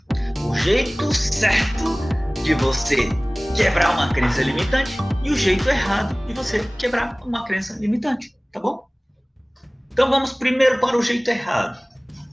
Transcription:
0.10 analog synth bass G1, clean electric guitar A#3 F4 G4, string section A#3 G5, kick
0.35 analog synth bass D2, tine electric piano A#3 D4 F4 A4, open hi-hat
0.49 clean electric guitar A#3 F4 G4
0.61 kick, clap
0.74 tine electric piano A#3 D4 F4 A4, muted clean electric guitar stroke
0.85 analog synth bass G2, muted clean electric guitar stroke, open hi-hat
0.98 analog synth bass G2, tine electric piano A#3 D4 F4 G4, muted clean electric guitar stroke, high woodblock
1.11 analog synth bass G1, kick
1.24 analog synth bass G1
1.35 analog synth bass G2, muted clean electric guitar stroke, open hi-hat
1.49 analog synth bass G1
1.60 muted clean electric guitar stroke, kick, clap
1.73 analog synth bass D2, clean electric guitar A#3 F4 G4
1.85 analog synth bass G1, tine electric piano A#3 D4 F4 G4, open hi-hat, high woodblock
1.99 analog synth bass D#2
2.10 clean electric guitar D4 F4 G4, kick
2.35 analog synth bass A#1, tine electric piano A#3 D4 F4 G4, open hi-hat
2.49 clean electric guitar D4 F4 G4
2.61 kick, clap
2.74 tine electric piano A#3 D4 F4 A#4, muted clean electric guitar stroke
2.85 analog synth bass D#1, muted clean electric guitar stroke, open hi-hat
2.98 analog synth bass D#1, tine electric piano A#3 D4 D#4 F4, muted clean electric guitar stroke, high woodblock
3.11 analog synth bass C2, kick
3.35 tine electric piano A#3 D#4 G4 D5, muted clean electric guitar stroke, open hi-hat
3.49 analog synth bass C2
3.60 analog synth bass A#2, muted clean electric guitar stroke, kick, clap
3.73 analog synth bass G2, tine electric piano A#3 D4 D#4 G4, clean electric guitar D4 D#4 A#4
3.85 analog synth bass F2, tine electric piano A#3 D4 D#4 A4, open hi-hat, high woodblock
3.99 analog synth bass F2
4.10 analog synth bass G1, clean electric guitar F4 G4 A#4, kick
4.35 analog synth bass D2, tine electric piano A#3 D4 F4 A5, open hi-hat
4.49 clean electric guitar F4 G4 A#4
4.60 kick, clap
4.74 tine electric piano A#3 D4 F4 A4, muted clean electric guitar stroke
4.85 analog synth bass G2, muted clean electric guitar stroke, open hi-hat
4.98 analog synth bass G2, tine electric piano A#3 D4 F4 G4, muted clean electric guitar stroke, high woodblock
5.11 analog synth bass G1, kick
5.24 analog synth bass G1
5.35 analog synth bass G2, muted clean electric guitar stroke, open hi-hat
5.49 analog synth bass G1
5.60 muted clean electric guitar stroke, kick, clap
5.73 analog synth bass D2, clean electric guitar F4 G4 A#4
5.85 analog synth bass G1, tine electric piano A#3 D4 F4 G4, open hi-hat, high woodblock
5.99 analog synth bass D#2
6.10 clean electric guitar F4 G4 D5, kick
6.35 analog synth bass A#1, tine electric piano A#3 D4 F4 G4, open hi-hat
6.48 clean electric guitar F4 G4 D5
6.61 kick, clap
6.73 tine electric piano A#3 D4 F4 A#4, muted clean electric guitar stroke
6.85 analog synth bass D#1, muted clean electric guitar stroke, open hi-hat
6.98 analog synth bass D#1, tine electric piano A#3 D4 D#4 F4, muted clean electric guitar stroke, high woodblock
7.11 analog synth bass C2, kick
7.35 tine electric piano A#3 D4 D#4 G4, muted clean electric guitar stroke, open hi-hat
7.49 analog synth bass C2
7.60 analog synth bass A#2, muted clean electric guitar stroke, kick, clap
7.73 analog synth bass G2, tine electric piano A#3 D4 D#4 G4, clean electric guitar D#4 A#4 D5
7.85 analog synth bass F2, tine electric piano A#3 D4 D#4 A4, open hi-hat, high woodblock
7.99 analog synth bass F2

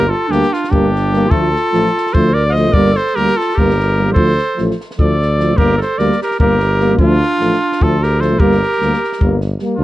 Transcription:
Already playing: tuba G1, cornet A#4
0.08 clarinet F4, cornet A4
0.27 tuba D2, euphonium G3, trombone A#3, clarinet D4, cornet G4
0.32 snare
0.43 snare
0.48 clarinet D4
0.53 cornet F4, snare
0.64 clarinet D4, snare
0.71 tuba G1, euphonium G3, trombone A#3, cornet G4, kick
0.95 snare
1.12 euphonium G3, trombone A#3, snare
1.28 euphonium F3, trombone A3, clarinet F4, cornet A4, kick
1.32 tuba D2
1.56 snare
1.73 tuba A1, euphonium F3, trombone A3, snare
1.86 snare
1.97 snare
2.06 snare
2.13 tuba D2, euphonium F3, trombone A3, clarinet A4, cornet C5, kick
2.33 clarinet A#4, cornet D5
2.46 clarinet D5, cornet F5
2.52 euphonium F3, clarinet C5, cornet D#5, snare
2.56 trombone A3
2.72 tuba G1, euphonium G3, trombone A#3, clarinet A#4, cornet D5, kick
2.85 snare
2.92 clarinet A4, cornet C5, snare
3.06 snare
3.15 tuba D2, euphonium G3, trombone A#3, clarinet G4, cornet A#4, snare
3.27 snare
3.36 clarinet F4, cornet A4
3.41 snare
3.50 snare
3.55 tuba G1, euphonium G3, trombone A#3, clarinet G4, cornet A#4, kick
3.70 snare
3.80 snare
3.98 euphonium G3, trombone A#3
4.13 tuba D2, euphonium F3, trombone A3, clarinet A4, cornet C5, kick
4.38 snare
4.56 tuba A1, euphonium F3, trombone A3, snare
4.71 snare
4.81 snare
4.91 snare
4.98 tuba D2, euphonium F3, trombone A3, clarinet A4, cornet D5, kick
5.22 snare
5.38 euphonium F3, trombone A3, snare
5.57 tuba G1, euphonium G3, trombone A#3, clarinet G4, cornet A#4, kick
5.78 clarinet A4, snare
5.82 cornet C5
5.98 tuba D2, euphonium G3, trombone A#3, clarinet A#4, cornet D5, snare
6.12 snare
6.22 clarinet G4, cornet A#4, snare
6.31 snare
6.39 tuba G1, euphonium G3, trombone A#3, clarinet G4, cornet A#4, kick
6.60 snare
6.80 euphonium G3, trombone A#3, snare
6.98 tuba D2, euphonium F3, trombone A3, clarinet D4, cornet F4, kick
7.23 snare
7.39 tuba A1, euphonium F3, trombone A3, snare
7.53 snare
7.72 snare
7.81 tuba D2, euphonium F3, trombone A3, clarinet F4, cornet A4, kick
8.03 clarinet G4, cornet A#4, snare
8.19 euphonium F3, trombone A3, clarinet A4, cornet C5, snare
8.39 tuba G1, euphonium G3, trombone A#3, clarinet G4, cornet A#4, kick
8.52 snare
8.63 snare
8.72 snare
8.79 tuba D2, euphonium G3, trombone A#3, snare
8.93 snare
9.04 snare
9.12 snare
9.20 tuba G1, euphonium G3, trombone A#3, kick
9.41 snare
9.59 euphonium G3, trombone A#3, snare
9.77 tuba D2, clarinet D4, cornet F4

